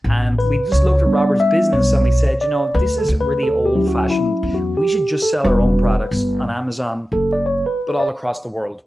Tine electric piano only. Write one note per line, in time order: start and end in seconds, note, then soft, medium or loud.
0.39 0.70 B4 medium
0.72 1.18 C#5 loud
1.06 2.03 G3 soft
1.06 2.03 B3 soft
1.06 2.03 D4 medium
1.18 1.40 D5 medium
1.40 1.71 E5 loud
1.73 2.36 C#5 medium
2.41 2.76 D5 medium
2.75 2.98 B4 medium
2.98 3.08 A4 medium
3.21 3.43 B4 medium
3.43 3.65 A4 medium
3.65 3.86 G4 medium
3.75 4.72 F#3 medium
3.75 4.72 C#4 soft
3.75 4.09 E4 medium
3.88 4.10 F#4 medium
4.10 4.56 E4 medium
4.54 4.75 F#4 medium
4.77 5.23 G4 medium
5.22 5.32 A4 medium
5.43 5.91 G3 soft
5.43 5.91 D4 soft
5.43 5.91 F#4 medium
5.43 6.42 B4 medium
7.13 7.33 A4 medium
7.33 7.45 D5 medium
7.46 7.65 C#5 medium
7.66 8.01 B4 medium
8.00 8.09 D5 medium